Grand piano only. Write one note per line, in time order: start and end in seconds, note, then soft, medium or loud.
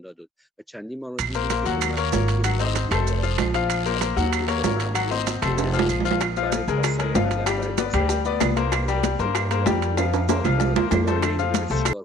1.35 1.48 A#3 medium
1.35 1.48 A#4 medium
1.35 1.48 C5 medium
1.50 1.63 A#3 medium
1.50 1.63 A#4 medium
1.50 1.64 C5 medium
1.65 1.91 F#3 medium
1.65 1.92 F#4 medium
1.65 1.92 F#5 medium
1.97 2.10 A#3 medium
1.97 2.10 A#4 medium
1.97 2.10 C#5 medium
2.13 2.39 A#3 medium
2.13 2.39 A#4 medium
2.13 2.39 C#5 medium
2.44 2.57 F#3 medium
2.44 2.57 F#4 medium
2.44 2.57 F#5 medium
2.60 2.86 C4 medium
2.60 2.86 C5 medium
2.60 2.86 D#5 medium
2.91 3.17 A3 medium
2.91 3.17 A4 medium
2.91 3.18 C5 medium
3.23 3.49 F3 medium
3.23 3.49 F4 medium
3.23 3.49 F5 medium
3.54 3.80 F3 medium
3.54 3.80 F4 medium
3.54 3.80 F5 medium
3.86 3.99 A#3 medium
3.86 3.99 A#4 medium
3.86 3.99 C5 medium
4.01 4.14 A#3 medium
4.01 4.14 A#4 medium
4.01 4.14 C5 medium
4.17 4.42 F#3 medium
4.17 4.43 F#4 medium
4.17 4.43 F#5 medium
4.48 4.61 A#3 medium
4.48 4.61 A#4 medium
4.48 4.61 C#5 medium
4.64 4.90 A#3 medium
4.64 4.90 A#4 medium
4.64 4.90 C#5 medium
4.95 5.08 F#3 medium
4.95 5.08 F#4 medium
4.95 5.08 F#5 medium
5.11 5.37 C4 medium
5.11 5.37 C5 medium
5.11 5.37 D#5 medium
5.42 5.68 A3 medium
5.42 5.68 A4 medium
5.42 5.68 C5 medium
5.73 5.99 F3 medium
5.73 6.00 F4 medium
5.73 6.00 F5 medium
6.05 6.18 F3 medium
6.05 6.18 F4 medium
6.05 6.18 F5 medium
6.37 6.62 F3 medium
6.37 6.63 F4 medium
6.37 6.63 F5 medium
6.68 6.94 G#3 medium
6.68 6.94 G#4 medium
6.68 6.94 A#4 medium
6.99 7.12 G#3 medium
6.99 7.12 G#4 medium
6.99 7.13 A#4 medium
7.15 7.41 F3 medium
7.15 7.41 F4 medium
7.15 7.41 F5 medium
7.47 7.73 G3 medium
7.47 7.73 G4 medium
7.47 7.73 G5 medium
7.78 7.91 B3 medium
7.78 7.91 B4 medium
7.78 7.91 D5 medium
7.94 8.19 G3 medium
7.94 8.19 G4 medium
7.94 8.20 G5 medium
8.26 8.51 B3 medium
8.26 8.51 B4 medium
8.26 8.52 D5 medium
8.56 8.82 A#3 medium
8.56 8.82 A#4 medium
8.56 8.82 C5 medium
8.88 9.14 G3 medium
8.88 9.14 G4 medium
8.88 9.14 G5 medium
9.19 9.45 A#3 medium
9.19 9.45 A#4 medium
9.19 9.45 C5 medium
9.51 9.63 A#3 medium
9.51 9.64 A#4 medium
9.51 9.64 C5 medium
9.66 9.92 G3 medium
9.66 9.92 G4 medium
9.66 9.92 G5 medium
9.98 10.23 F3 medium
9.98 10.23 F4 medium
9.98 10.24 F5 medium
10.29 10.42 A#3 medium
10.29 10.42 A#4 medium
10.29 10.42 C5 medium
10.45 10.70 F3 medium
10.45 10.71 F4 medium
10.45 10.71 F5 medium
10.76 11.02 A#3 medium
10.76 11.02 A#4 medium
10.76 11.02 C5 medium
11.07 11.33 A3 medium
11.07 11.34 A4 medium
11.07 11.34 C5 medium
11.39 11.65 F3 medium
11.39 11.65 F4 medium
11.39 11.65 F5 medium
11.71 11.93 A3 medium
11.71 11.93 A4 medium
11.71 11.93 C5 medium